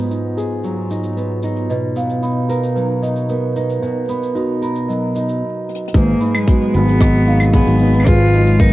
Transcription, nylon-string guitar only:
0.00 1.69 G#2 medium
0.00 0.64 F#3 medium
0.00 1.16 B3 medium
0.00 0.10 D#4 medium
0.00 0.36 G#4 medium
0.11 0.90 D#4 medium
0.37 1.75 G#4 medium
0.64 2.75 F#3 medium
0.91 1.43 D#4 medium
1.17 1.95 B3 medium
1.43 2.22 D#4 medium
1.70 3.81 B2 medium
1.96 3.29 B3 medium
2.23 3.02 D#4 medium
2.49 4.61 A#4 medium
2.76 4.88 F#3 medium
3.02 3.56 D#4 medium
3.29 4.08 B3 medium
3.56 4.34 D#4 medium
3.82 5.42 B2 medium
4.09 5.92 B3 medium
4.35 5.15 D#4 medium
4.62 5.41 A#4 medium
4.88 5.92 F#3 medium
5.15 5.92 D#4 medium
5.94 8.06 G#2 medium
5.94 6.74 G#4 medium
6.21 7.26 D#4 medium
6.48 8.59 B3 medium
6.75 7.53 G#4 medium
7.01 8.73 F#3 medium
7.27 7.80 D#4 medium
7.54 8.06 G#4 medium
7.80 8.33 D#4 medium
8.07 8.73 G#2 medium
8.07 8.73 G#4 medium
8.34 8.73 D#4 medium
8.60 8.73 B3 medium

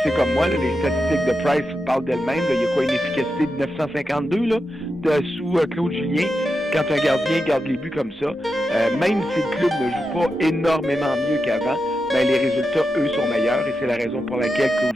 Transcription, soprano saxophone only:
0.08 0.59 C5 loud
0.57 0.87 A#4 medium
0.85 1.61 D#5 loud
2.13 2.36 A#4 medium
2.38 2.85 C5 medium
2.89 3.19 D5 loud
3.18 3.41 A#4 medium
6.22 6.45 C5 medium
6.46 6.94 D5 medium
6.98 7.22 D#5 loud
7.26 7.41 C5 medium
8.45 8.55 A#4 medium
8.53 8.70 C5 medium
8.68 8.83 D5 loud
8.81 8.97 C5 medium
8.95 9.07 D#4 soft
9.05 9.21 G4 medium
9.20 9.32 A#4 medium
9.30 9.47 C5 medium
9.46 9.58 A#4 medium
9.56 9.70 D5 medium
9.71 10.18 G5 medium
10.84 11.57 D5 medium
11.61 12.09 A#4 medium
12.10 12.59 C#5 loud
12.63 13.11 D5 medium
13.13 13.87 D5 loud
14.43 14.91 D#5 loud

